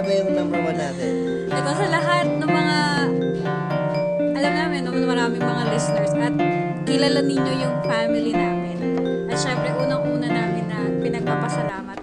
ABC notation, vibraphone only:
X:1
M:4/4
L:1/8
Q:1/4=123
K:Eb
V:1 name="Vibraphone"
d z3 B G z d | d z3 B G z d | d z3 B G z d | d z3 B G z d |
d z3 B G z d | d z3 B G z d |]